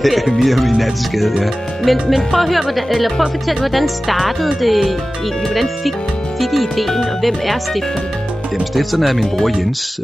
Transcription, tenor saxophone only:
0.00 0.11 D#3 medium
0.12 0.40 C#3 medium
0.42 0.57 C#3 medium
0.58 1.02 A#2 medium
1.21 1.38 C#3 medium
1.37 1.55 D#3 medium
1.53 1.85 F3 medium
1.84 2.15 D#3 medium
2.16 2.49 D#3 medium
2.47 2.63 C3 medium
2.63 2.95 D#3 medium
2.95 3.09 D#3 medium
3.10 3.43 C3 medium
3.73 4.06 C#3 medium
4.04 4.36 F3 medium
4.36 4.62 F3 medium
4.60 4.69 C#3 medium
4.68 5.14 F3 medium
5.14 5.29 E3 medium
5.31 5.95 E3 medium
5.94 6.42 C#3 medium
6.40 6.87 D3 medium
6.87 7.16 A3 loud
7.35 7.64 F#3 medium
7.66 7.73 F#3 medium
7.82 8.30 F3 medium
8.29 8.76 D#3 medium
9.23 9.67 G#3 medium

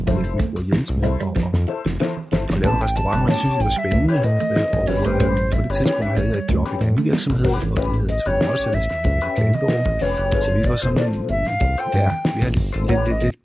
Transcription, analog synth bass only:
0.08 0.36 F1 loud
0.57 0.63 C2 soft
0.72 0.79 C2 soft
0.89 1.17 C2 medium
1.36 1.43 F2 soft
1.53 1.66 F2 medium
1.85 1.98 F1 medium
2.32 2.47 G1 medium
2.49 2.62 G#1 medium
2.64 3.07 A1 loud
3.13 3.26 G1 loud
3.45 3.51 A1 soft
3.60 3.75 A1 loud
3.92 4.07 C#2 medium
4.24 4.39 A2 medium
4.74 4.87 A1 medium
4.88 5.03 G1 medium
5.05 5.18 G#1 medium
5.21 5.63 A1 loud
5.69 5.82 G1 medium
6.02 6.08 A1 soft
6.17 6.31 A1 loud
6.49 6.64 C#2 medium
6.81 6.95 A2 medium
7.30 7.43 A1 medium
7.45 7.60 G1 medium
7.62 7.75 G#1 medium
7.77 8.19 A1 loud
8.26 8.39 G1 loud
8.59 8.64 A1 soft
8.74 8.88 A1 medium
9.05 9.20 C#2 medium
9.37 9.52 A2 loud
9.86 9.99 A1 medium
10.02 10.16 F1 medium
10.18 10.31 F#1 medium
10.33 10.75 G1 loud
10.82 10.95 F1 medium
11.15 11.21 G1 soft
11.29 11.44 G1 medium
11.61 11.76 C2 medium
11.94 12.08 G2 loud
12.43 12.56 A1 loud
12.57 12.72 G1 medium
12.75 12.88 G#1 loud
12.89 13.31 A1 loud

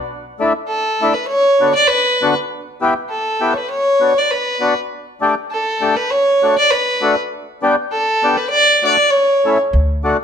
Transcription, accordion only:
0.40 0.53 A3 medium
0.40 0.53 D4 medium
0.40 0.53 E4 medium
1.02 1.14 A3 medium
1.02 1.14 D4 medium
1.02 1.14 E4 medium
1.60 1.73 D3 medium
1.60 1.73 B3 soft
1.60 1.73 D4 soft
1.60 1.73 F#4 medium
2.22 2.34 D3 medium
2.22 2.34 B3 medium
2.22 2.34 D4 medium
2.22 2.34 F#4 medium
2.81 2.94 B3 medium
2.81 2.94 E4 medium
2.81 2.94 G4 medium
3.41 3.54 B3 medium
3.41 3.54 E4 medium
3.41 3.54 G4 medium
4.00 4.13 B3 soft
4.00 4.14 D4 medium
4.00 4.14 F#4 soft
4.60 4.74 B3 medium
4.60 4.74 D4 medium
4.60 4.74 F#4 medium
5.21 5.35 A3 medium
5.21 5.35 D4 medium
5.21 5.35 G4 medium
5.81 5.95 A3 medium
5.81 5.95 D4 medium
5.81 5.95 G4 medium
6.43 6.56 A3 soft
6.43 6.56 D4 soft
6.43 6.56 F#4 medium
7.01 7.15 A3 medium
7.01 7.15 D4 medium
7.01 7.15 F#4 medium
7.62 7.76 B3 medium
7.62 7.76 D4 soft
7.62 7.76 G4 medium
8.23 8.36 B3 medium
8.23 8.36 D4 medium
8.23 8.36 G4 medium
8.83 8.96 A3 soft
8.83 8.97 D4 medium
8.83 8.96 F#4 medium
9.45 9.57 A3 medium
9.45 9.58 C#4 soft
9.45 9.58 E4 medium
10.04 10.17 A3 medium
10.04 10.17 D4 medium
10.04 10.17 F#4 medium

